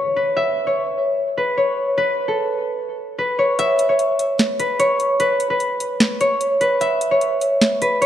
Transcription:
Already playing: harp B4 C#5, downlifter
0.16 harp B4
0.37 harp E5
0.67 harp C#5
1.38 harp B4
1.57 harp C#5
1.98 harp B4
2.28 harp A4
3.19 harp B4
3.39 harp C#5
3.59 harp E5, closed hi-hat
3.79 closed hi-hat
3.89 harp C#5
3.99 closed hi-hat
4.19 closed hi-hat
4.39 snare, closed hi-hat
4.60 harp B4, closed hi-hat
4.79 harp C#5, closed hi-hat
5.00 closed hi-hat
5.20 harp B4, closed hi-hat
5.40 closed hi-hat
5.50 harp B4
5.60 closed hi-hat
5.80 closed hi-hat
6.00 snare, closed hi-hat
6.21 harp C#5, closed hi-hat
6.41 closed hi-hat
6.61 harp B4, closed hi-hat
6.81 harp E5, closed hi-hat
7.01 closed hi-hat
7.11 harp C#5
7.21 closed hi-hat
7.41 closed hi-hat
7.61 snare, closed hi-hat
7.82 harp B4, closed hi-hat
8.02 harp C#5, closed hi-hat

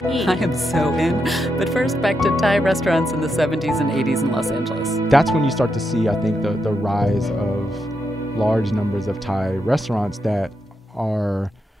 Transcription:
Already playing: grand piano E2 B2 B3 B4 G#5, harp E2 B2 B3 E4, cello section E2, viola section B3 B4
0.04 grand piano B4 E5, harp B4
0.39 grand piano B2, harp E4
0.73 grand piano E2 G#5, harp E2, viola section C#4
1.10 grand piano B2, harp C#4
1.45 harp B4, grand piano B4
1.82 grand piano B2, harp E4
2.20 harp E2, grand piano E2 C#6
2.57 grand piano C#4, harp C#4
2.93 harp B4, grand piano B4 B5
3.30 grand piano B2, harp E4
3.68 harp A2, grand piano A2 A5, cello section A2, viola section E4 B4
4.07 grand piano E3, harp B3
4.46 grand piano B4, harp B4
4.85 grand piano E3, harp E4
5.26 grand piano A2 A5, harp E3
5.69 harp B3, grand piano B3
6.12 harp B4, grand piano B4 E5
6.57 grand piano E3, harp E4
7.01 grand piano B1 B4, harp B2, cello section B2, viola section D4 B4
7.08 grand piano B2, harp B3
7.15 grand piano B3, harp D4
7.22 grand piano D4, harp C#5
7.30 grand piano C#5

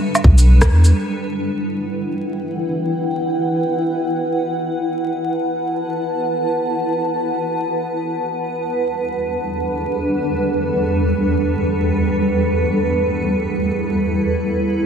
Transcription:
Already playing: ambient pad G3 D4 A4 B4
0.15 low woodblock, shaker
0.24 808-style bass B1, kick
0.38 shaker
0.62 kick, cross-stick, shaker
0.70 808-style bass E2
0.85 shaker
0.94 ambient pad E4
1.24 ambient pad B4 F#5
1.64 ambient pad G5
4.69 ambient pad A5
8.38 ambient pad E2
8.60 ambient pad G3
8.84 ambient pad D4
9.02 ambient pad A4
12.90 ambient pad E4

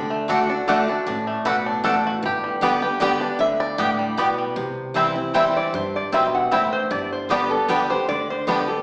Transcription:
Already playing: upright bass D2, steel-string acoustic guitar D3, five-string banjo D4
0.10 five-string banjo A3
0.28 steel-string acoustic guitar D3 A3 D4 F#4, mandolin A3 F#4 D5 F#5, five-string banjo D4
0.49 five-string banjo D4, steel-string acoustic guitar D4 F#4
0.68 steel-string acoustic guitar D3 A3 D4 F#4, mandolin A3 F#4 D5 F#5, five-string banjo A3
0.88 five-string banjo D4, steel-string acoustic guitar D4 F#4
1.07 upright bass A1, steel-string acoustic guitar A2, five-string banjo D4
1.27 five-string banjo A3
1.45 upright bass B1, steel-string acoustic guitar B2, mandolin A3 F#4 D5 F#5, five-string banjo B4
1.66 five-string banjo D4
1.84 upright bass A1, steel-string acoustic guitar A2, mandolin A3 F#4 D5 F#5, five-string banjo A4
2.07 five-string banjo F#4
2.23 upright bass G1, steel-string acoustic guitar G2, five-string banjo G4
2.44 five-string banjo G3
2.61 steel-string acoustic guitar D3 G3 B3 G4, mandolin B3 G4 D5 G5, five-string banjo B4
2.82 steel-string acoustic guitar B3 G4, five-string banjo G4
3.00 steel-string acoustic guitar D3 G3 B3 G4, five-string banjo G3, mandolin B3 G4 D5 G5
3.21 steel-string acoustic guitar B3 G4, five-string banjo D4
3.39 upright bass D2, steel-string acoustic guitar D3, five-string banjo E5
3.60 five-string banjo D5
3.78 steel-string acoustic guitar A2, mandolin B3 G4 D5 G5, five-string banjo G4
3.99 five-string banjo G3
4.17 steel-string acoustic guitar B2, mandolin B3 G4 D5 G5, five-string banjo B4
4.38 five-string banjo G3
4.56 upright bass C2, steel-string acoustic guitar C3
4.94 steel-string acoustic guitar E3 G3 C4 E4, five-string banjo G3 C4 E4, mandolin C4 E4 C5 G5
5.16 steel-string acoustic guitar C4 E4
5.34 steel-string acoustic guitar E3 G3 C4 E4, five-string banjo G3 C4 E4, mandolin C4 E4 C5 G5, resonator guitar played with a steel bar E5
5.57 resonator guitar played with a steel bar D5
5.74 upright bass G2, steel-string acoustic guitar G2, resonator guitar played with a steel bar C5
5.96 resonator guitar played with a steel bar D5
6.12 upright bass B1, steel-string acoustic guitar B2, five-string banjo G3 C4 E4, mandolin C4 E4 C5 G5, resonator guitar played with a steel bar E5
6.35 resonator guitar played with a steel bar F#5
6.51 upright bass A1, steel-string acoustic guitar A2, five-string banjo G3 C4 E4, mandolin C4 E4 C5 G5, resonator guitar played with a steel bar E5
6.73 resonator guitar played with a steel bar C5
6.91 upright bass G1, steel-string acoustic guitar G2, resonator guitar played with a steel bar D5
7.12 resonator guitar played with a steel bar C5
7.29 steel-string acoustic guitar D3 G3 B3 G4, five-string banjo G3 B3 D4, mandolin B3 G4 D5 G5, resonator guitar played with a steel bar B4
7.49 steel-string acoustic guitar B3 G4, resonator guitar played with a steel bar A4
7.68 steel-string acoustic guitar D3 G3 B3 G4, five-string banjo G3 B3 D4, mandolin B3 G4 D5 G5, resonator guitar played with a steel bar B4
7.90 steel-string acoustic guitar B3 G4, resonator guitar played with a steel bar C5
8.08 upright bass D2, steel-string acoustic guitar D3, resonator guitar played with a steel bar D5
8.30 resonator guitar played with a steel bar C5
8.47 steel-string acoustic guitar D3 G3 B3 G4, five-string banjo G3 B3 D4, mandolin B3 G4 D5 G5, resonator guitar played with a steel bar B4
8.68 steel-string acoustic guitar B3 G4, resonator guitar played with a steel bar A4

